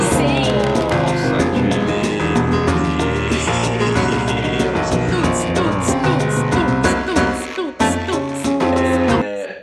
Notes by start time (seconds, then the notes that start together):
Already playing: D#3
0.11 C#2 C#3 D#3 D#4 F#4, high bongo, low bongo, high conga, short guiro, maracas
0.27 high conga, short guiro, maracas
0.43 C3 G#3 C4 C5, high bongo, high conga, long guiro, maracas
0.59 high bongo, high conga, maracas
0.75 E3 F3 F4 G#4, high bongo, high conga, short guiro, maracas
0.90 G#1 C3 F3 C4 C5, high conga, short guiro, maracas
1.07 high bongo, high conga, long guiro, maracas
1.23 C3 D#3 C4 C5, high bongo, high conga, maracas
1.39 F1 C#3 F3 F4 G#4, high bongo, low bongo, high conga, short guiro, maracas
1.55 B2 B3 B4, high conga, short guiro, maracas
1.71 G#3, high bongo, high conga, long guiro, maracas
1.88 D#3 D#4 F4, high bongo, high conga, maracas
2.04 high bongo, high conga, short guiro, maracas
2.20 E1 D3 D4 E4, short guiro, maracas
2.35 B2 B3 B4, high bongo, high conga, long guiro, maracas
2.52 G#3, high bongo, high conga, maracas
2.67 D#2 D3 F#3 D4 E4, high bongo, low bongo, low conga, short guiro, maracas
2.84 low conga, short guiro, maracas
2.99 A#2 A#3 A#4, high bongo, high conga, long guiro, maracas
3.15 high bongo, high conga, maracas
3.31 C#3 C#4 D#4, high bongo, high conga, short guiro, maracas
3.47 A#1 A#2 A#3 A#4, high conga, short guiro, maracas
3.63 high bongo, high conga, long guiro, maracas
3.79 A#2 G#3 A#3 A#4, high bongo, high conga, maracas
3.95 C2 C#3 F#3 C#4 D#4, high bongo, low bongo, high conga, short guiro, maracas
4.11 A#2 A#3 A#4, high conga, short guiro, maracas
4.27 high bongo, high conga, long guiro, maracas
4.43 D#3 D#4 F#4, high bongo, high conga, maracas
4.59 F#3, high bongo, high conga, short guiro, maracas
4.75 B1 D#3 D#4 F#4, short guiro, maracas
4.91 B2 D#3 B3 B4, high bongo, high conga, low conga, long guiro, maracas
5.08 high bongo, high conga, low conga, maracas
5.23 A#1 D#3 D#4 F#4, high bongo, low bongo, high conga, short guiro, maracas
5.39 short guiro, maracas
5.55 A#2 A#3 A#4, high bongo, high conga, long guiro, maracas
5.72 high bongo, high conga, maracas
5.87 C#3 C4 C#4 F4, high bongo, high conga, short guiro, maracas
6.03 G1 B2 B3 B4, high conga, short guiro, maracas
6.20 G#3, high bongo, high conga, long guiro, maracas
6.36 B2 B3 B4, high bongo, high conga, maracas
6.52 C2 D3 D4 F4, high bongo, low bongo, high conga, short guiro, maracas
6.68 C3 C4 C5, high conga, short guiro, maracas
6.84 C2 F#3 A#3 C4 D#4, low bongo, high conga, long guiro, maracas
7.16 C2 F#3 A#3 C4 D#4, low bongo, high conga, long guiro, maracas
7.79 F2 A3 C#4 D#4 F4, low bongo, high conga, long guiro, maracas
8.12 C#3 C#4 C#5, cowbell, high conga, long guiro, maracas
8.28 high conga, maracas
8.44 F3 C#4 F4 G#4, cowbell, high conga, short guiro, maracas
8.60 F2 F3 C4 F4 G#4, cowbell, high conga, short guiro, maracas
8.76 cowbell, high conga, long guiro, maracas
8.92 F3 F4 G#4, high conga, maracas
9.08 C#2 A#3, cowbell, high conga, short guiro, maracas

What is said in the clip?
100. Nossa, tio. Meu Deus! Tuts, tuts, tuts, tuts, tuts, tuts, tuts, tuts, É, tuts,